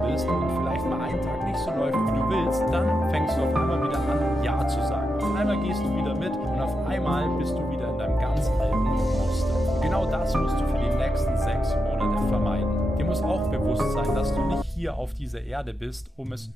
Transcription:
Already playing: G#2 C4 D#4 C5 G5 G#5 C6
0.00 D#5
0.09 C4
0.15 C5
0.28 F2 C6
0.42 E5
0.47 C4
0.57 C6
0.70 A5
0.85 C4 C5
0.99 A5
1.13 C5
1.27 A5
1.40 G5
1.54 A5
1.67 E5
1.76 C4 C5
1.93 A2 C6
2.08 E5
2.13 C4
2.21 C6
2.34 A5
2.46 C4 C5
2.61 A5
2.73 C5
2.88 A5
3.02 G5
3.15 A5
3.28 E5
3.37 C4
3.42 C5
3.56 C3 D6
3.68 E5
3.72 D4
3.82 D6
3.95 G5
4.07 D4 D5
4.21 G5
4.36 D5
4.49 G5
4.64 F5
4.79 G5
4.93 E5
5.03 D4
5.08 D5
5.22 G#2 C6
5.38 D#5
5.43 C4
5.54 C6
5.69 G#5
5.84 C4 C5
5.99 G#5
6.15 C5
6.26 D#4
6.31 G#5
6.46 G5
6.62 G#5
6.67 D#4
6.77 D#5
6.88 C4
6.93 C5
7.06 F2 C6
7.21 A5
7.26 C4
7.36 C5
7.49 D5
7.62 C5
7.77 D5
7.89 C5
8.03 E5
8.17 A5
8.32 E5
8.46 C5
8.60 E5
8.72 A2 C6
8.86 A5
8.91 C4
9.00 C5
9.15 D5
9.28 C5
9.41 D5
9.55 C5
9.68 E5
9.81 A5
9.95 E5
10.09 C5
10.22 E5
10.34 C3 D6
10.47 D4 G5
10.60 D5
10.74 E5
10.86 D5
11.00 E5
11.14 D5
11.28 E5
11.42 G5
11.55 E5
11.70 D5
11.86 E5
12.00 G#2 C6
12.15 G#5
12.21 C4
12.31 C5
12.41 D#4
12.46 D5
12.62 C5
12.77 D5
12.92 C5
13.08 D#5
13.23 D#4 G#5
13.37 D#5
13.53 C5
13.61 D#4
13.65 D#5
13.79 C#3 C#6
13.95 A#5
14.08 G#3 F5
14.23 C#5
14.37 C#4 A#5
14.52 F5

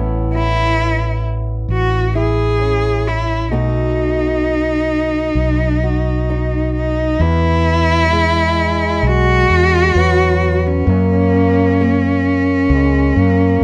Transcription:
Already playing: A1 A2 B3 C#4 E4
0.34 E4
1.69 A1
1.73 F#4
2.15 E4 G#4
2.60 C#4
3.08 E4
3.51 B1 B2 A3 D#4 F#4
5.35 B1
5.83 F#4
6.30 D#4
6.76 D#4
7.19 E2 E3 E4
8.05 G3
8.10 G#3
9.03 B1
9.07 F#4
9.50 E2
9.95 E2 F#3 B3
10.67 C#4
10.86 F#2 A#3
11.81 A#3
12.70 C#2 G#3
13.16 F#2 A#3

